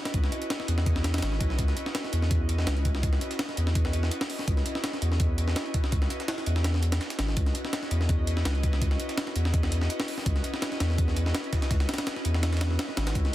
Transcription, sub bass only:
0.14 C#2
0.68 E2
1.22 G#1
1.41 B1
1.59 C#2
2.13 E2
2.67 C#2
3.03 C#2
3.57 E2
4.48 C#2
5.02 E2
5.92 C#2
6.47 E2
7.19 G#1
7.37 C#2
7.91 E2
8.45 C#2
8.81 C#2
9.36 E2
10.26 C#2
10.80 E2
11.71 C#2
12.25 E2
12.97 G#1
13.15 C#2

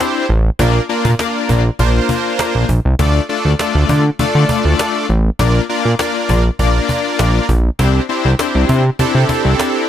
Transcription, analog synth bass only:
0.29 A1
0.59 A#1
1.05 A#2
1.49 A#1
1.79 A#1
2.55 A#1
2.69 A#1
2.85 C2
2.99 D2
3.45 D2
3.75 D2
3.89 D3
4.19 D3
4.35 D3
4.65 D2
5.09 A1
5.39 A#1
5.85 A#2
6.29 A#1
6.59 A#1
7.19 A#1
7.49 A#1
7.79 C2
8.25 C2
8.55 C2
8.69 C3
8.99 C3
9.15 C3
9.45 C2

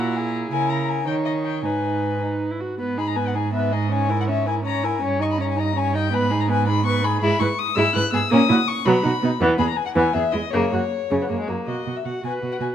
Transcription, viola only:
Already playing: E4
0.52 E4
1.06 D#4
1.64 D#4
2.21 D#4
2.51 E4
2.61 F#4
2.80 B3
2.98 D#4
3.16 B3
3.35 D#4
3.54 B3
3.72 D#4
3.91 C#4
4.09 E4
4.29 C#4
4.47 E4
4.65 C#4
4.84 E4
5.02 C#4
5.20 D#4
5.39 C#4
5.57 D#4
5.76 C#4
5.95 D#4
6.13 B3
6.31 D#4
6.49 B3
6.67 D#4
6.86 B3
7.02 D#4
7.22 G#3
7.40 E4
7.76 G#3
7.94 E4
8.12 B3
8.30 A#3
8.49 E4
8.86 F#3
9.03 D#4
9.22 B3
9.40 E3
9.58 B3
9.96 E3
10.14 B3
10.34 G#3
10.53 C#3
10.73 A#3
11.11 C#3
11.29 A#3
11.48 F#3
11.67 F#4
11.86 F#4
12.05 F#4
12.23 F#4
12.42 F#4
12.60 F#4

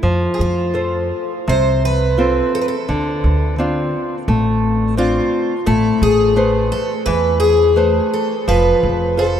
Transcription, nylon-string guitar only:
0.03 F3
0.74 F4 A4 C5
1.48 C3
2.18 C4 F4 A4
2.89 D3
3.58 C4 D4 F4
4.28 A3
4.97 C4 D4 F4
5.66 A3
6.36 A3 B4 C5
7.07 E3
7.76 A3 B4 C5
8.48 F3
9.17 F4 A4 C5

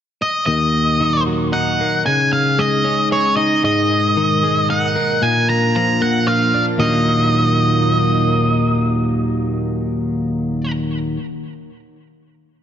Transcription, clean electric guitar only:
0.47 D#2
1.00 D#3
1.26 F#3
1.53 D#4
1.81 A#3
2.07 C#3
2.58 G#3
2.84 C#4
3.11 G#4
3.37 D#4
3.63 G#2
4.17 D#3
4.43 G#3
4.70 D#4
4.96 A#3
5.22 A#2
5.76 F3
6.01 A#3
6.27 F4
6.54 D4
6.78 D#2 A#2 D#3 F#3 A#3
6.82 D#4

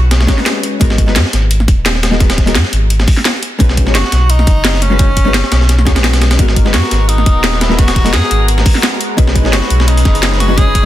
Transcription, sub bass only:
Already playing: B1
0.81 G#1
1.08 F#1
1.16 G#2
1.33 G#1
1.68 D#1
2.47 F#1
2.55 G#2
2.73 G#1
3.60 B1
3.87 G#1
3.95 F#1
4.12 B1
4.47 F#1
5.26 G#1
5.34 F#1
5.52 B1
5.86 D#2
5.96 G#1
6.04 B1
6.39 G#1
6.66 F#1
6.74 G#2
6.91 G#1
7.26 D#1
8.05 F#1
8.13 G#2
8.31 G#1
9.18 B1
9.45 G#1
9.53 F#1
9.70 B1
10.05 F#1

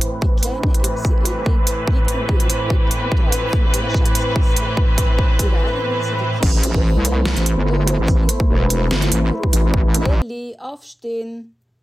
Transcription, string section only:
Already playing: A2 E3 C4 B4
6.43 A3 E4 B4 C5
9.74 E5

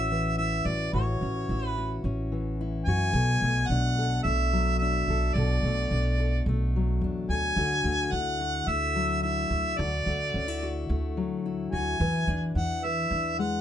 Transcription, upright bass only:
Already playing: A1
0.65 A1
0.93 A1
1.21 A1
1.49 A1
2.04 A1
2.87 F#2
3.13 B1
3.41 B1
3.69 B1
4.25 B1
5.08 B1
5.35 B1
5.63 B1
5.91 B1
6.46 B1
7.01 E2
7.29 D2
7.56 D2
7.84 D2
8.12 D2
8.67 D2
9.50 D2
9.79 D2
10.06 D2
10.34 D2
10.89 D2
11.73 D2
12.00 E2
12.27 E2
12.55 E2
13.11 E2

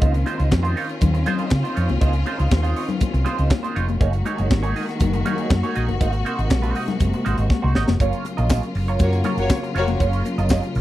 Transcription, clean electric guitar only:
0.01 G#3 D#4 F4 C5
0.13 muted clean electric guitar stroke
0.26 G#3 D#4 F4 C5
0.38 G#3 D#4 F4 C5
0.63 G#3 D#4 F4 C5
0.76 G#3 D#4 F4 C#5
0.88 muted clean electric guitar stroke
1.01 muted clean electric guitar stroke
1.14 muted clean electric guitar stroke
1.26 G#3 D#4 F4 C5
1.39 G#3 D#4 F4 C5
1.63 G#3 D#4 F4 C5
1.75 G#3 D#4 F4 C#5
1.89 muted clean electric guitar stroke
2.01 G#3 D#4 F4 C5
2.13 muted clean electric guitar stroke
2.26 G#3 D#4 F4 C5
2.37 G#3 D#4 F4 C5
2.62 G#3 D#4 F4 C5
2.76 G#3 D#4 F4 C#5
2.88 muted clean electric guitar stroke
3.01 muted clean electric guitar stroke
3.14 muted clean electric guitar stroke
3.25 G#3 D#4 F4 C5
3.38 G#3 D#4 F4 C5
3.63 G#3 D#4 F4 C5
3.75 G#3 D#4 F4 C#5
3.88 muted clean electric guitar stroke
4.01 A#3 D#4 G#4 C#5
4.13 muted clean electric guitar stroke
4.25 A#3 D#4 G#4 C#5
4.37 A#3 D#4 G#4 C#5
4.63 A#3 D#4 G#4 C#5
4.75 A#3 D#4 G#4 D#5
4.88 muted clean electric guitar stroke
5.00 muted clean electric guitar stroke
5.14 muted clean electric guitar stroke
5.26 A#3 D#4 G#4 C#5
5.39 A#3 D#4 G#4 C#5
5.63 A#3 D#4 G#4 C#5
5.75 A#3 D#4 G#4 D#5
5.88 muted clean electric guitar stroke
6.00 A#3 D#4 F#4 C5
6.13 muted clean electric guitar stroke
6.25 A#3 D#4 F#4 C5
6.38 A#3 D#4 F#4 C5
6.62 A#3 D#4 F#4 C5
6.75 A#3 D#4 F#4 D#5
6.88 muted clean electric guitar stroke
7.01 muted clean electric guitar stroke
7.14 muted clean electric guitar stroke
7.25 A#3 D#4 F#4 C5
7.38 A#3 D#4 F#4 C5
7.51 muted clean electric guitar stroke
7.62 A#3 D#4 F#4 C5
7.75 A#3 D#4 F#4 D#5
7.88 muted clean electric guitar stroke
8.01 C#4 F4 A#4 C#5
8.26 muted clean electric guitar stroke
8.37 C#4 F4 A#4 D#5
8.49 C#4 F4 A#4 D#5
8.63 muted clean electric guitar stroke
8.76 muted clean electric guitar stroke
8.88 C#4 F4 A#4 C#5
9.01 muted clean electric guitar stroke
9.12 muted clean electric guitar stroke
9.25 C#4 F4 A#4 C#5
9.37 muted clean electric guitar stroke
9.63 muted clean electric guitar stroke
9.75 C#4 F4 A#4 C#5
9.88 muted clean electric guitar stroke
10.00 C#4 F4 A#4 C#5
10.26 muted clean electric guitar stroke
10.38 C#4 F4 A#4 D#5
10.51 C#4 F4 A#4 D#5
10.63 muted clean electric guitar stroke
10.76 muted clean electric guitar stroke

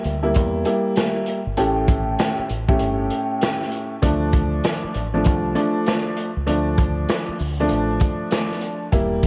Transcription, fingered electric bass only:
0.05 D2
0.36 E2
1.47 G1
1.58 A1
2.39 muted fingered electric bass stroke
2.50 A1
2.81 G1
4.03 D2
4.84 muted fingered electric bass stroke
4.95 A1
5.26 C2
6.37 C#2
6.48 D2
7.29 muted fingered electric bass stroke
7.40 D2
7.71 A1
8.93 E1

